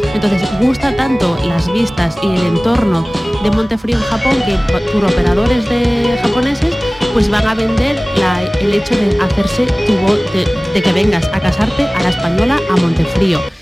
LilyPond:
<<
  \new Staff \with { instrumentName = "Clean electric guitar" } { \time 5/4 \key cis \phrygian \tempo 4 = 156 cis''16 a'16 cis''16 a'16 fis''16 e''16 b'16 cis''16 e''16 gis'16 a'16 b'8 a'16 cis''8 a'16 b'8 cis''16 | e''8 cis''16 e''16 cis''16 gis'16 b'16 d''16 cis''16 b'16 gis'16 b'8 gis'16 b'16 d''8 r8. | r16 cis''16 e''16 cis''16 b'16 fis''16 e''8 b'16 gis'16 cis''16 gis'16 b'16 gis'8 cis''16 b'16 d''16 cis''16 b'16~ | b'16 gis'16 b'16 fis'16 gis'16 b'16 cis''8 b'16 cis''16 b'16 a'16 b'16 gis'8 b'16 e''16 cis''16 e''16 cis''16 |
r16 cis''16 dis''16 cis''16 b'16 fis''16 dis''8 b'16 gis'16 cis''16 gis'16 b'16 gis'8 cis''16 b'16 d''16 cis''16 b'16~ | b'16 gis'16 b'16 fis'16 gis'16 b'16 cis''8 b'16 cis''16 b'16 a'16 b'16 gis'8 b'16 dis''16 cis''16 dis''16 cis''16 | r16 cis''16 e''16 cis''16 b'16 fis''16 e''8 b'16 gis'16 cis''16 gis'16 b'16 gis'8 cis''16 b'16 d''16 cis''16 b'16 | }
  \new Staff \with { instrumentName = "Clean electric guitar" } { \time 5/4 \key cis \phrygian << { <d cis' fis' a'>8 a'4. fis'4. a'4 a'8 | r8 gis'4. e'4. gis'8 r4 | r1 r4 | r1 r4 |
r1 r4 | r1 r4 | r1 r4 | } \\ { d,4 d4. a,4. d,4 | a,4 a4. a,2~ a,8~ | a,1 r4 | r1 r4 |
r1 r4 | r1 r4 | r1 r4 | } >> }
  \new Staff \with { instrumentName = "Fingered electric bass" } { \clef bass \time 5/4 \key cis \phrygian d,8 r16 cis,8. cis,8. a,,8. a,,8 r16 fis,8 r16 cis,8 | a,,8 r16 gis,,8. gis,,8. e,8. e,8 r16 cis,16 r4 | cis,8. b,,8. cis,8 r16 gis,,8 r16 b,8. b,,8 r16 cis,8 | cis,8. b,,8. cis,8 r16 gis,,8 r16 b,8. b,,8 r16 cis,8 |
gis,,8. fis,,8. gis,,8 r16 dis,8 r16 fis,8. fis,,8 r16 gis,,8 | gis,,8. fis,,8. gis,,8 r16 dis,8 r16 fis,8. fis,,16 b,,8 cis,8 | cis,8. b,,8. cis,8 r16 gis,,8 r16 b,8. b,,8 r16 cis,8 | }
  \new DrumStaff \with { instrumentName = "Drums" } \drummode { \time 5/4 <hh bd>8 <hh sn>8 <hh sn>8 hh8 hh8 hh8 <hh sn>8 <hh bd>8 <hh bd>8 hh8 | <hh bd>8 hh8 <hh sn>8 hh8 <hh bd>8 hh8 <hh sn>8 <hh bd>8 <cymc bd>4 | <cymc bd>8 cymr8 <cymr sn>8 <cymr sn>8 <bd cymr>8 cymr8 <cymr sn>8 <bd cymr>8 <bd cymr sn>8 cymr8 | <bd cymr>8 cymr8 <cymr sn>8 cymr8 <bd cymr sn>8 cymr8 <cymr sn>8 <bd cymr>8 <bd cymr sn>8 cymr8 |
<bd cymr>8 cymr8 <cymr sn>8 cymr8 <bd cymr>8 cymr8 <cymr sn>8 <bd cymr>8 <bd cymr>8 <cymr sn>8 | <bd cymr>8 <cymr sn>8 <cymr sn>8 cymr8 <bd cymr sn>8 cymr8 <cymr sn>8 <bd cymr>8 \tuplet 3/2 { bd8 toml8 bd8 } | <cymc bd>8 cymr8 <cymr sn>8 <cymr sn>8 <bd cymr sn>8 cymr8 <cymr sn>8 <bd cymr>8 <bd cymr>8 cymr8 | }
>>